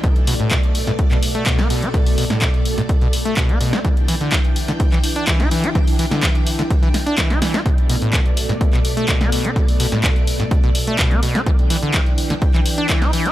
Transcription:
<<
  \new Staff \with { instrumentName = "String machine" } { \time 4/4 \key b \minor \tempo 4 = 126 <b, a d''>1~ | <b, a d''>1 | <e d' g''>1~ | <e d' g''>1 |
<b, a d''>1~ | <b, a d''>1 | <e d' g''>1 | }
  \new Staff \with { instrumentName = "Acid bass" } { \clef bass \time 4/4 \key b \minor b,16 r16 b,16 a,16 b,16 r8 a,16 r16 b,16 r16 a16 b,16 b16 b,16 d'16 | b,16 r16 b,16 a,16 b,16 r8 a,16 r16 b,16 r16 a16 b,16 b16 b,16 d'16 | e16 r16 e16 d16 e16 r8 d16 r16 e16 r16 d'16 e16 e'16 e16 g'16 | e16 r16 e16 d16 e16 r8 d16 r16 e16 r16 d'16 e16 e'16 e16 g'16 |
b,16 r16 b,16 a,16 b,16 r8 a,16 r16 b,16 r16 a16 b,16 b16 b,16 d'16 | b,16 r16 b,16 a,16 b,16 r8 a,16 r16 b,16 r16 a16 b,16 b16 b,16 d'16 | e16 r16 e16 d16 e16 r8 d16 r16 e16 r16 d'16 e16 e'16 e16 g'16 | }
  \new DrumStaff \with { instrumentName = "Drums" } \drummode { \time 4/4 <hh bd>16 hh16 hho8 <hc hh bd>16 hh16 hho16 <hh sn>16 <hh bd>16 <hc hh>16 hho16 hh16 <hc hh bd>16 <hh sn>16 hho16 hh16 | <hh bd>16 hho16 hho16 sn16 <hc hh bd>16 hh16 hho16 <hh sn>16 <hh bd>16 hh16 hho16 hh16 <hc hh bd>16 hh16 hho16 <hh sn>16 | <hh bd>16 hh16 hho16 hh16 <hc hh bd>16 hh16 hho16 <hh sn>16 <hh bd>16 <hc hh>16 hho16 hh16 <hc hh bd>16 <hh sn>16 hho16 hh16 | <hh bd>16 hho16 hho16 <hh sn>16 <hc hh bd>16 hh16 hho16 <hh sn>16 <hh bd>16 hh16 <hho sn>16 hh16 <hc hh bd sn>16 <hh sn>16 <hho sn>16 <hh sn>16 |
<hh bd>16 hh16 hho16 hh16 <hc hh bd>16 hh16 hho16 <hh sn>16 <hh bd>16 <hc hh>16 hho16 hh16 <hc hh bd>16 <hh sn>16 hho16 hh16 | <hh bd>16 hho16 hho16 <hh sn>16 <hc hh bd>16 hh16 hho16 <hh sn>16 <hh bd>16 hh16 hho16 hh16 <hc hh bd>16 hh16 hho16 <hh sn>16 | <hh bd>16 hh16 hho16 hh16 <hc hh bd>16 hh16 hho16 <hh sn>16 <hh bd>16 <hc hh>16 hho16 hh16 <hc hh bd>16 <hh sn>16 hho16 hh16 | }
>>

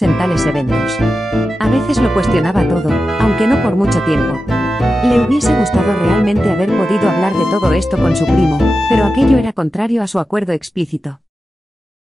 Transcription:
<<
  \new Staff \with { instrumentName = "Violin" } { \time 3/4 \key a \minor \tempo 4 = 190 r2. | r2. | r2. | r2. |
r2. | r2. | r2. | r4 a''4 c'''4 |
\key c \major r8 c''8 d''8 e''8 g''4 | a''2 r4 | }
  \new Staff \with { instrumentName = "Bandoneon" } { \time 3/4 \key a \minor << { c''4 e''8 a''8 g''4 | f''4. e''8 d''8. r16 | d''4 f''8 a''8 g''8 f''8 | e''8 gis''2 r8 |
e''4 g''8 b''8 a''4 | fis''4 a''8 cis'''8 b''4 | d''4 e''8 gis''8 \tuplet 3/2 { e''4 d''8 } | c''2 r4 |
\key c \major r2. | r2. | } \\ { <e' g'>4. r8 <c'' e''>4 | d''4. r8 f'4 | <f' b'>4. r4. | <gis' b'>8 <b' e''>2 r8 |
<g' c''>4. r8 <c'' e''>4 | <a' dis''>4. r8 <dis'' fis''>4 | <gis' b'>4. r4. | <e' a'>2 r4 |
r2. | r2. | } >> }
  \new Staff \with { instrumentName = "Nylon-string guitar" } { \time 3/4 \key a \minor <e g c' e'>8 r8 <e g c' e'>8 r8 <e g c' e'>8 r8 | <f a d' e'>8 r8 <f a d' e'>8 r8 <f a d' e'>8 r8 | <b, d b d' f'>8 r8 <b, d b d' f'>8 r8 <b, d b d' f'>8 r8 | <b, e gis b e'>8 r8 <b, e gis b e'>8 r8 <b, e gis b e'>8 r8 |
<e g c' e'>8 r8 <e g c' e'>8 r8 <e g c' e'>8 r8 | <b, dis a b fis'>8 r8 <b, dis a b fis'>8 r8 <b, dis a b fis'>8 r8 | <b, e gis b e'>8 r8 <b, e gis b e'>8 r8 <b, e gis b e'>8 r8 | <e a c' e'>8 r8 <e a c' e'>8 r8 <e a c' e'>8 r8 |
\key c \major <c e g c' e'>8 r8 <c e g c' e'>8 r8 <c e g c' e'>8 r8 | <c e a c' e'>8 r8 <c e a c' e'>8 r8 <c e a c' e'>8 r8 | }
  \new Staff \with { instrumentName = "Double bass" } { \clef bass \time 3/4 \key a \minor a,,8 r8 e,,8 r8 a,,8 r8 | a,,8 r8 a,,8 r8 a,,8 a,,8 | b,,8 r8 f,,8 r8 b,,8 d,8 | e,8 r8 b,,8 r8 e,8 r8 |
a,,8 r8 e,,8 r8 a,,8 a,,8 | b,,8 r8 fis,,8 r8 b,,8 r8 | e,8 r8 b,,8 r8 e,8 r8 | r2. |
\key c \major c,8 r8 g,,8 r8 c,8 r8 | c,8 r8 c,8 r8 c,8 ees,8 | }
>>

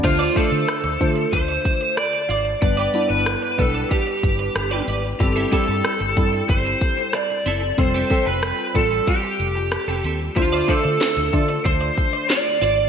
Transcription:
<<
  \new Staff \with { instrumentName = "Lead electric guitar" } { \time 4/4 \key d \dorian \tempo 4 = 93 f'8 a'4. c''4 d''4 | d''8. b'8. a'8 g'4. r8 | g'8 a'4. c''4 d''4 | c''8. b'8. a'8 g'4. r8 |
f'8 a'4. c''4 d''4 | }
  \new Staff \with { instrumentName = "Clean electric guitar" } { \time 4/4 \key d \dorian r16 <f' c'' d''>16 <f' c'' d''>16 r2 r8. <f' c'' d''>16 r16 | r16 <g' b' d''>16 <g' b' d''>16 r2 r8 <g' b' d''>16 <g' b' d''>16 r16 | r16 <c' e' a'>16 <c' e' a'>16 r2 r8. <c' e' a'>16 r16 | r16 <c' g' a'>16 <c' g' a'>16 r2 r8 <c' g' a'>16 <c' g' a'>16 r16 |
r16 <f' c'' d''>16 <f' c'' d''>16 r2 r8. <f' c'' d''>16 r16 | }
  \new Staff \with { instrumentName = "Synth keys" } { \time 4/4 \key d \dorian << { <a d' f' c''>8 <a d' f' c''>8 r8 <a d' f' c''>4. r4 | <g b d' b'>8 <g b d' e'>8 r8 <g b d' b'>4. r4 | <g c' e' a'>8 <g c' e' g'>8 r8 <g c' e' a'>4. r4 | <g c' f' a'>8 <g c' f' a'>8 r8 <g c' f' a'>4. r4 |
<a d' f' c''>8 <a d' f' c''>8 r8 <a d' f' d''>4. r4 | } \\ { d4. r2 r8 | g,4. r2 r8 | g,4. r2 r8 | r1 |
d4. r2 r8 | } >> }
  \new Staff \with { instrumentName = "Fingered electric bass" } { \clef bass \time 4/4 \key d \dorian d,8 r16 d16 r16 d,16 d8 d,8 r4 gis,,8 | g,,8 r16 g,,8 r16 b,,8 r8 g,,8 g,,8 gis,,8 | g,,8 r16 g,16 r16 g,,16 g,8 g,,8 r4 fis,,8 | f,,8 r16 f,,8 r16 a,,8 r8 f,,8. f,,16 ees,8 |
d,8 r16 d16 r16 d,16 d8 d,8 r4 gis,,8 | }
  \new DrumStaff \with { instrumentName = "Drums" } \drummode { \time 4/4 <cymc hh bd>8 <hh bd>8 <hh ss>8 <hh bd>8 <hh bd>8 <hh bd>8 <hh ss>8 hh8 | <hh bd>8 hh8 <hh ss>8 <hh bd>8 <hh bd>8 <hh bd>8 <hh ss>8 hh8 | <hh bd>8 <hh bd>8 <hh ss>8 <hh bd>8 <hh bd>8 <hh bd>8 <hh ss>8 hh8 | <hh bd>8 <hh bd>8 <hh ss>8 <hh bd>8 <hh bd>8 hh8 <hh ss>8 hh8 |
<hh bd>8 <hh bd>8 <hh sn>8 <hh bd>8 <hh bd>8 <hh bd>8 <hh sn>8 hh8 | }
>>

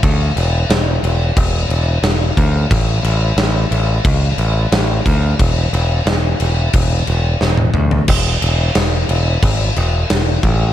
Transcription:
<<
  \new Staff \with { instrumentName = "Picked electric bass" } { \clef bass \time 4/4 \key e \mixolydian \tempo 4 = 89 d,8 e,,8 e,,8 e,,8 e,,8 e,,8 e,,8 d,8 | a,,8 a,,8 a,,8 a,,8 cis,8 a,,8 a,,8 d,8 | e,,8 e,,8 e,,8 e,,8 e,,8 e,,8 e,,8 d,8 | e,,8 e,,8 e,,8 e,,8 gis,,8 e,,8 e,,8 a,,8 | }
  \new DrumStaff \with { instrumentName = "Drums" } \drummode { \time 4/4 <cymc bd>8 cymc8 <cymc sn>8 cymc8 <cymc bd>8 cymc8 <cymc sn>8 <cymc bd>8 | <cymc bd>8 cymc8 <cymc sn>8 cymc8 <cymc bd>8 cymc8 <cymc sn>8 <cymc bd>8 | <cymc bd>8 cymc8 <cymc sn>8 cymc8 <cymc bd>8 cymc8 sn16 tommh16 toml16 tomfh16 | <cymc bd>8 cymc8 <cymc sn>8 cymc8 <cymc bd>8 cymc8 <cymc sn>8 <cymc bd>8 | }
>>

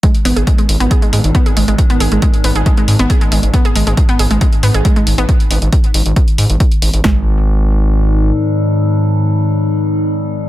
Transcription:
<<
  \new Staff \with { instrumentName = "Synth arpeggio sound" } { \clef bass \time 4/4 \key gis \minor \tempo 4 = 137 gis16 r16 b16 gis'16 gis16 gis16 r16 b16 gis'16 gis16 gis16 r16 b16 gis'16 gis16 gis16 | r16 b16 gis'16 gis16 gis16 r16 b16 gis'16 gis16 gis16 r16 b16 gis'16 gis16 gis16 r16 | b16 gis'16 gis16 gis16 r16 b16 gis'16 gis16 gis16 r16 b16 gis'16 gis16 gis16 r16 b16 | r1 |
gis8 r2. r8 | r1 | }
  \new Staff \with { instrumentName = "Synth drone" } { \clef bass \time 4/4 \key gis \minor <gis, dis>1~ | <gis, dis>1~ | <gis, dis>1 | r1 |
<gis, dis>1~ | <gis, dis>1 | }
  \new Staff \with { instrumentName = "Analog synth bass" } { \clef bass \time 4/4 \key gis \minor r8 gis,,16 gis,,16 r8 gis,,16 gis,,16 r8 gis,16 gis,,16 r8 gis,,16 gis,,16 | r8 gis,,16 gis,,16 r8 gis,,16 gis,,16 r8 gis,16 gis,,16 r8 gis,,16 gis,,16 | r8 gis,,16 gis,,16 r8 gis,,16 gis,,16 r8 gis,16 gis,,16 r8 gis,,16 gis,,16 | r8 gis,,16 gis,,16 r8 gis,,16 gis,,16 r8 gis,16 gis,,16 r8 gis,,16 gis,,16 |
gis,,2. r4 | r1 | }
  \new DrumStaff \with { instrumentName = "Drums" } \drummode { \time 4/4 <hh bd>16 hh16 hho16 hh16 <hh bd>16 hh16 hho16 hh16 <hh bd>16 hh16 hho16 hh16 <hh bd>16 hh16 hho16 hh16 | <hh bd>16 hh16 hho16 hh16 <hh bd>16 hh16 hho16 hh16 <hh bd>16 hh16 hho16 hh16 <hh bd>16 hh16 hho16 hh16 | <hh bd>16 hh16 hho16 hh16 <hh bd>16 hh16 hho16 hh16 <hh bd>16 hh16 hho16 hh16 <hh bd>16 hh16 hho16 hh16 | <hh bd>16 hh16 hho16 hh16 <hh bd>16 hh16 hho16 hh16 <hh bd>16 hh16 hho16 hh16 <hh bd>16 hh16 hho16 hh16 |
<bd sn>4 r4 r4 r4 | r4 r4 r4 r4 | }
>>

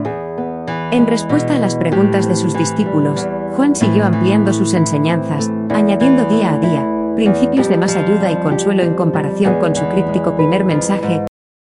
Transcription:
\new Staff \with { instrumentName = "Nylon-string guitar" } { \clef bass \time 3/4 \key a \minor \tempo 4 = 96 << { gis'8 b4 gis4. | g'8 c'4 g4. | <e a c' e'>4 a8 e'8 c'8 a8 | e'4 a8 e'4. |
<f g c' g'>4 g8 g'8 c'8 g8 | <e gis b gis'>4 gis8 b'4. | } \\ { e,4 e4 b,4 | a,4 e4 e,4 | a,8 e2~ e8 | e,8 e2 e,8 |
f,8 f2~ f8 | e,8 e4. f,8 gis,8 | } >> }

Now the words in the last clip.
En respuesta a las preguntas de sus discípulos, Juan siguió ampliando sus enseñanzas, añadiendo día a día, principios de más ayuda y consuelo en comparación con su críptico primer mensaje.